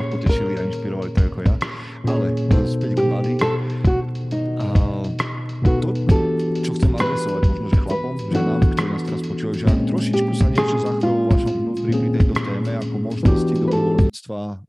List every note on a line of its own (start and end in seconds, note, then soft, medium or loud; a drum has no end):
0.00 0.63 A#2 medium
0.00 0.63 A#3 medium
0.00 0.64 C#4 medium
0.00 0.65 G#4 medium
0.00 0.29 C#5 loud
0.00 0.65 C#5 medium
0.11 closed hi-hat soft
0.26 2.03 A#4 medium
0.26 kick medium
0.26 closed hi-hat soft
0.57 closed hi-hat soft
0.73 closed hi-hat medium
1.02 closed hi-hat soft
1.17 kick medium
1.17 closed hi-hat medium
1.45 kick medium
1.45 closed hi-hat soft
1.61 cross-stick loud
1.61 closed hi-hat medium
2.04 2.48 A#2 medium
2.04 2.48 A#3 medium
2.04 2.49 C#4 medium
2.04 2.50 G#4 medium
2.04 closed hi-hat medium
2.09 2.50 C#5 medium
2.37 closed hi-hat soft
2.49 4.21 B2 medium
2.49 4.22 B3 medium
2.49 4.22 D#4 medium
2.49 4.23 A4 medium
2.49 kick loud
2.49 closed hi-hat medium
2.54 4.24 C5 medium
2.81 closed hi-hat soft
2.97 3.42 G4 medium
2.97 closed hi-hat medium
3.24 closed hi-hat soft
3.39 3.54 A4 medium
3.39 cross-stick medium
3.39 closed hi-hat medium
3.70 closed hi-hat soft
3.84 3.99 F#4 medium
3.84 kick medium
3.84 closed hi-hat medium
4.15 closed hi-hat soft
4.31 5.61 D#4 medium
4.31 closed hi-hat medium
4.60 closed hi-hat soft
4.75 kick medium
4.75 closed hi-hat medium
5.04 closed hi-hat soft
5.19 cross-stick loud
5.19 closed hi-hat medium
5.49 closed hi-hat soft
5.62 6.06 B2 medium
5.62 6.07 B3 medium
5.62 6.07 D#4 medium
5.62 6.08 A4 medium
5.62 kick medium
5.62 closed hi-hat medium
5.66 5.78 F#4 medium
5.66 6.09 B4 medium
5.95 closed hi-hat soft
6.07 7.79 E3 medium
6.07 7.80 B3 medium
6.07 7.80 D4 medium
6.07 7.81 F#4 medium
6.07 kick loud
6.07 closed hi-hat medium
6.07 shaker medium
6.11 7.82 G4 medium
6.11 7.00 A4 medium
6.39 closed hi-hat soft
6.39 shaker soft
6.55 closed hi-hat medium
6.83 kick medium
6.83 closed hi-hat soft
6.83 shaker soft
6.98 7.89 B4 loud
6.98 cross-stick loud
6.98 closed hi-hat medium
6.98 shaker medium
7.27 closed hi-hat soft
7.27 shaker medium
7.43 kick medium
7.43 closed hi-hat medium
7.73 kick medium
7.73 closed hi-hat soft
7.73 shaker soft
7.87 8.35 B4 medium
7.87 closed hi-hat medium
7.87 shaker medium
8.17 closed hi-hat medium
8.17 shaker soft
8.31 9.60 E3 medium
8.31 9.61 B3 medium
8.31 9.62 D4 medium
8.31 9.62 F#4 medium
8.31 9.19 F#4 medium
8.31 closed hi-hat medium
8.36 9.63 A4 medium
8.62 kick medium
8.62 closed hi-hat soft
8.62 shaker soft
8.77 cross-stick loud
8.77 closed hi-hat medium
8.77 shaker medium
9.06 closed hi-hat soft
9.06 shaker soft
9.22 closed hi-hat medium
9.22 shaker soft
9.52 closed hi-hat medium
9.52 shaker soft
9.65 11.37 A#2 medium
9.65 11.38 A#3 medium
9.65 11.39 C4 medium
9.65 11.39 C#4 medium
9.65 kick loud
9.65 closed hi-hat medium
9.65 shaker medium
9.70 11.40 G#3 medium
9.96 closed hi-hat soft
9.96 shaker medium
10.13 10.54 G4 medium
10.13 closed hi-hat medium
10.40 kick medium
10.40 closed hi-hat soft
10.40 shaker soft
10.55 11.03 G#4 loud
10.55 cross-stick loud
10.55 closed hi-hat medium
10.55 shaker medium
10.85 closed hi-hat soft
10.85 shaker soft
11.02 11.88 F4 medium
11.02 closed hi-hat medium
11.31 kick medium
11.31 closed hi-hat soft
11.31 shaker soft
11.45 closed hi-hat medium
11.45 shaker medium
11.74 closed hi-hat medium
11.74 shaker soft
11.89 13.18 A#2 medium
11.89 13.19 A#3 medium
11.89 13.20 C4 medium
11.89 13.20 C#4 medium
11.89 closed hi-hat medium
11.94 13.21 G#4 medium
12.20 kick medium
12.20 closed hi-hat soft
12.20 shaker soft
12.35 cross-stick loud
12.35 closed hi-hat medium
12.35 shaker medium
12.64 closed hi-hat soft
12.64 shaker soft
12.80 closed hi-hat medium
12.80 shaker soft
13.10 closed hi-hat soft
13.10 shaker soft
13.23 14.10 E3 medium
13.23 14.10 B3 medium
13.23 14.10 D4 medium
13.23 14.10 F#4 medium
13.23 kick loud
13.23 closed hi-hat medium
13.23 shaker medium
13.28 14.10 G4 loud
13.54 closed hi-hat soft
13.54 shaker medium
13.67 13.71 B4 medium
13.67 closed hi-hat medium
13.72 14.10 A4 medium
13.98 kick medium
13.98 closed hi-hat soft
13.98 shaker soft